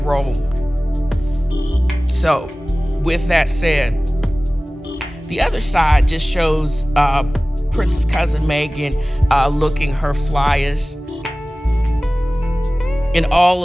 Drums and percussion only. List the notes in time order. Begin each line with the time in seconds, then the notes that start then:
0.17 cabasa
0.34 cabasa
0.56 cabasa
0.95 cabasa
1.12 kick, cabasa
1.34 cabasa
1.73 cabasa
1.90 finger snap, cabasa
2.12 cabasa
2.51 cabasa
2.68 cabasa
2.90 cabasa
3.29 cabasa
3.46 cabasa
3.68 cabasa
4.07 cabasa
4.23 kick, cabasa
4.45 cabasa
4.84 cabasa
5.01 finger snap, cabasa
5.23 cabasa
5.62 cabasa
5.79 cabasa
6.01 cabasa
6.40 cabasa
6.57 cabasa
6.79 cabasa
7.18 cabasa
7.35 kick, cabasa
7.57 cabasa
7.96 cabasa
8.13 finger snap, cabasa
8.35 cabasa
8.74 cabasa
8.91 cabasa
9.14 cabasa
9.52 cabasa
9.69 cabasa
9.91 cabasa
10.30 cabasa
10.47 kick, cabasa
10.69 cabasa
11.08 cabasa
11.25 finger snap, cabasa
11.47 cabasa
11.86 cabasa
12.03 cabasa
12.64 cabasa
12.81 cabasa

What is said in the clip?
role. So, with that said, the other side just shows uh, Princess Cousin Megan uh, looking her flyest in all